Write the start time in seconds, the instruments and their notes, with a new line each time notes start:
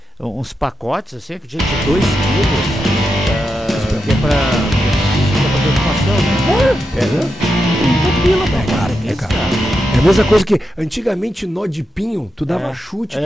1.60 picked electric bass D1, distorted electric guitar D2 A2 D3, kick, ride
1.82 picked electric bass D1, distorted electric guitar D2 A2, ride
2.02 picked electric bass G1, distorted electric guitar G2 D3 G3, snare, ride
2.23 ride
2.43 picked electric bass F1, distorted electric guitar F2 C3 F3, kick, ride
2.54 snare
2.64 picked electric bass D1, distorted electric guitar D2 A2, ride
2.85 picked electric bass G1, distorted electric guitar G2 D3, snare, ride
2.89 distorted electric guitar G3
2.96 snare
3.06 ride
3.27 kick, ride
3.48 ride
3.69 snare, ride
3.90 ride
4.10 picked electric bass D1, distorted electric guitar D2 A2, kick, ride
4.31 picked electric bass A1, distorted electric guitar A2 E3 A3, kick, ride
4.52 picked electric bass D1, distorted electric guitar D2 A2, snare, ride
4.72 picked electric bass G1, distorted electric guitar G2 D3 G3, kick, ride
4.93 picked electric bass G1, distorted electric guitar G2 D3 G3, kick, crash
5.14 picked electric bass G1, distorted electric guitar G2 D3, ride
5.35 picked electric bass C2, distorted electric guitar C3 G3 C4, snare, ride
5.56 ride
5.76 picked electric bass A#1, distorted electric guitar A#2 F3 A#3, kick, ride
5.97 picked electric bass G1, distorted electric guitar G2 D3, ride
6.17 picked electric bass C2, distorted electric guitar C3 G3 C4, snare, ride
6.39 ride
6.60 kick, ride
6.80 ride
7.00 snare, ride
7.22 ride
7.43 picked electric bass A#1, distorted electric guitar A#2 F3 A#3, snare
7.62 picked electric bass A1, distorted electric guitar A2 E3 A3, high tom
7.75 high tom
7.84 picked electric bass D#2, distorted electric guitar D#3 A#3 D#4, mid tom
8.04 picked electric bass A#1, distorted electric guitar A#2 F3 A#3, floor tom
8.16 floor tom
8.25 picked electric bass D1, distorted electric guitar D2 A2 D3, kick, open hi-hat
8.47 picked electric bass D1, distorted electric guitar D2 A2, kick, open hi-hat
8.68 picked electric bass D1, distorted electric guitar D2 A2, snare, open hi-hat
8.89 open hi-hat
9.09 open hi-hat
9.30 picked electric bass F1, distorted electric guitar F2 C3 F3, kick, open hi-hat
9.51 picked electric bass D1, distorted electric guitar D2, snare, open hi-hat
9.56 distorted electric guitar A2 D3
9.73 picked electric bass C2, distorted electric guitar C3 G3 C4, kick, open hi-hat
9.94 kick, open hi-hat
10.16 picked electric bass G1, distorted electric guitar G2 D3 G3, kick, open hi-hat
10.37 picked electric bass D1, snare, open hi-hat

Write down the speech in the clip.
uns pacotes assim, que de 2 quilos. Ah, que é para. Dizem que é para defumação, né? pois é. um- 30 pila pra É caro, é caro. cara. É a mesma coisa que antigamente nó de pinho, tu dava É, chute e tu